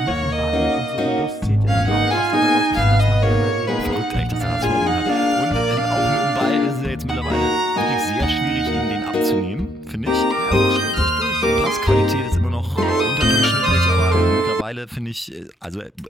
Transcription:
0.07 upright bass D#2, accordion A#3, violin C#5
0.31 accordion A#3, violin D#5
0.53 steel-string acoustic guitar A#3 C#4 D#4 F#4
0.98 steel-string acoustic guitar A#3 C#4 D#4 F#4
1.42 upright bass G#1
1.68 accordion C#4, violin F5
1.87 steel-string acoustic guitar A#3 B3 D#4 G#4, accordion D#4, violin F#5
2.11 accordion F4, violin G#5
2.32 steel-string acoustic guitar A#3 B3 D#4 G#4, accordion D#4, violin G#5
2.76 upright bass G#1, accordion B3, violin F5
3.00 accordion B3, violin D#5
3.21 accordion A#3, steel-string acoustic guitar A#3 B3 D#4 G#4, violin C#5
3.67 accordion G#3, steel-string acoustic guitar A#3 B3 D#4 G#4, violin B4
3.92 accordion D#4, violin F#5
4.14 upright bass A#1
4.32 accordion D#4, violin F#5
4.40 accordion D4, violin F5
4.61 steel-string acoustic guitar A#3 D4 F4 G#4, accordion F4, violin G#5
4.85 accordion D#4, violin F#5
5.06 steel-string acoustic guitar A#3 D4 F4 G#4, accordion D4, violin F5
5.51 upright bass A#1, accordion A#3, violin D5
5.77 accordion D4, violin F5
5.96 steel-string acoustic guitar A#3 D4 F4 G#4
6.40 steel-string acoustic guitar A#3 D4 F4 G#4
6.85 upright bass D#2
7.09 accordion D#4, violin F#5
7.22 accordion G#4, violin B5
7.30 steel-string acoustic guitar A#3 D#4 F#4 A#4, accordion F#4, violin A#5
7.75 steel-string acoustic guitar A#3 D#4 F#4 A#4, accordion D#4, violin G#5
8.20 upright bass D#2, accordion D#4, violin F#5
8.66 steel-string acoustic guitar A#3 D#4 F#4 A#4
9.13 steel-string acoustic guitar A#3 D#4 F#4 A#4
9.59 upright bass D#2
10.06 steel-string acoustic guitar A#3 C4 D#4 G4 A#4, accordion G4, violin A#5
10.30 accordion A#4, violin D6
10.51 upright bass G2, steel-string acoustic guitar A#3 C4 D#4 G4 A#4, accordion C5, violin D#6
10.76 accordion D#5, violin G6
10.96 upright bass D#2, accordion C5, violin F6
11.21 accordion C5, violin D#6
11.42 steel-string acoustic guitar A#3 C4 D#4 G4 A#4, accordion A#4, violin D6
11.66 accordion G#4, violin C6
11.87 upright bass G2, steel-string acoustic guitar A#3 C4 D#4 G4 A#4, accordion G4, violin A#5
12.32 upright bass F2
12.77 steel-string acoustic guitar A3 C4 D#4 F4 A4, accordion A4, violin C6
12.82 accordion G4, violin A#5
12.88 accordion A4, violin C6
12.99 accordion C5, violin D#6
13.20 upright bass A2, steel-string acoustic guitar A3 C4 D#4 F4 A4, accordion D#5, violin G6
13.42 accordion D5, violin F6
13.62 accordion C5, violin D#6
13.68 upright bass F2, accordion D5
13.73 accordion C5, violin D#6 F6
13.88 accordion A#4, violin D6
14.10 steel-string acoustic guitar A3, accordion A4, violin C6
14.14 steel-string acoustic guitar C4 D#4 F4 A4

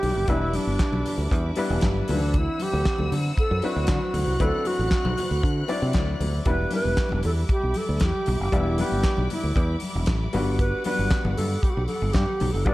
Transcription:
Already playing: grand piano G3 B3 D4 E4 B4, string section G3 E5 B5 D6, alto flute G4
0.03 fingered electric bass B1, open hi-hat, muted conga, high conga, low conga
0.16 fingered electric bass F#1
0.28 fingered electric bass E1, grand piano G3 B3 D4 E4 B4, alto flute E4, kick, closed hi-hat, low conga
0.53 alto flute D4, open hi-hat, muted conga, high conga
0.67 fingered electric bass G1
0.79 kick, snare, clap, closed hi-hat, muted conga
0.92 fingered electric bass B1, high conga
1.06 open hi-hat, muted conga, low conga
1.18 fingered electric bass D2
1.31 fingered electric bass E2, kick, closed hi-hat, muted conga
1.55 grand piano G3 B3 D4 E4 B4, open hi-hat, muted conga
1.70 fingered electric bass E1
1.81 fingered electric bass G1, kick, snare, clap, closed hi-hat, high conga
2.08 fingered electric bass D2, grand piano F3 C4 D4 E4 B4, string section C4 F#5 E6, open hi-hat, muted conga, high conga, low conga
2.12 grand piano E3, alto flute D4
2.34 alto flute E4, kick, closed hi-hat, muted conga, low conga
2.60 alto flute G4, open hi-hat, muted conga, high conga
2.73 fingered electric bass D2
2.85 kick, snare, clap, closed hi-hat
2.98 fingered electric bass D2, high conga
3.12 fingered electric bass D3, open hi-hat, muted conga, low conga
3.37 alto flute A4, kick, closed hi-hat
3.51 fingered electric bass F#2
3.62 grand piano F#3 C4 D4 E4 B4, alto flute F#4, open hi-hat
3.76 fingered electric bass D2
3.87 fingered electric bass D3, kick, snare, clap, closed hi-hat, high conga
4.14 fingered electric bass D2, string section F#6, open hi-hat, muted conga, high conga, low conga
4.27 fingered electric bass C2
4.40 fingered electric bass D2, grand piano F#3 C4 D4 E4 B4, alto flute A4, kick, closed hi-hat, muted conga, low conga
4.65 alto flute F#4, open hi-hat, high conga
4.79 fingered electric bass A1
4.91 kick, snare, clap, closed hi-hat, muted conga
5.05 fingered electric bass B1, high conga
5.17 open hi-hat, muted conga, low conga
5.31 fingered electric bass D2
5.43 fingered electric bass D3, kick, closed hi-hat
5.68 grand piano F#3 C4 D4 E4 D5, open hi-hat, muted conga
5.82 fingered electric bass C3
5.93 fingered electric bass D2, kick, snare, clap, closed hi-hat, muted conga, high conga
6.20 fingered electric bass D2, open hi-hat, muted conga, high conga, low conga
6.45 fingered electric bass E1, string section G3 E5 B5 D6, grand piano G3 B3 D4 E4 B4, alto flute B4, kick, closed hi-hat, muted conga
6.71 grand piano G3 B3 D4 E4 B4, alto flute B4, open hi-hat, high conga
6.85 fingered electric bass E1
6.97 kick, snare, clap, closed hi-hat, muted conga
7.09 fingered electric bass E1, high conga
7.23 fingered electric bass E2, alto flute A4, open hi-hat, muted conga, low conga
7.49 alto flute G4, kick, closed hi-hat, muted conga
7.63 fingered electric bass B1
7.74 alto flute A4, open hi-hat, muted conga, high conga
7.89 fingered electric bass D2
7.96 alto flute A4
8.00 fingered electric bass E2, kick, snare, clap, closed hi-hat, muted conga, high conga
8.05 alto flute G4
8.26 fingered electric bass B1, open hi-hat, muted conga, high conga, low conga
8.40 fingered electric bass F#1, alto flute G4
8.52 fingered electric bass E1, grand piano G3 B3 D4 E4 G4, alto flute E4, kick, closed hi-hat, muted conga
8.78 grand piano G3 B3 D4 E4 B4, alto flute G4, open hi-hat, muted conga, high conga
8.92 fingered electric bass G1
9.03 kick, snare, clap, closed hi-hat
9.17 fingered electric bass B1, high conga
9.30 alto flute E4, open hi-hat, low conga
9.44 fingered electric bass D2
9.56 fingered electric bass E2, kick, closed hi-hat
9.80 open hi-hat, high conga
9.95 fingered electric bass E1
10.06 fingered electric bass A1, kick, snare, clap, closed hi-hat, high conga
10.33 fingered electric bass G1, grand piano G3 B3 D4 F#4 B4, string section F#5, open hi-hat, muted conga, high conga, low conga
10.59 alto flute B4, kick, closed hi-hat
10.84 grand piano G3 B3 D4 F#4 B4, alto flute B4, open hi-hat, muted conga, high conga
10.99 fingered electric bass G1
11.11 kick, snare, clap, closed hi-hat
11.25 fingered electric bass G1, high conga
11.37 fingered electric bass G2, alto flute A4, open hi-hat, low conga
11.62 alto flute G4, kick, closed hi-hat, muted conga
11.70 alto flute F#4
11.74 fingered electric bass B1, alto flute G4
11.87 alto flute A4, open hi-hat, muted conga, high conga
12.02 fingered electric bass G1
12.13 fingered electric bass G2, alto flute G4, kick, snare, clap, closed hi-hat, muted conga, high conga
12.40 fingered electric bass B1, open hi-hat, muted conga, high conga, low conga
12.52 fingered electric bass F#1, alto flute A4
12.65 fingered electric bass G1, grand piano G3 B3 D4 F#4 D5, alto flute B4, kick, closed hi-hat, muted conga

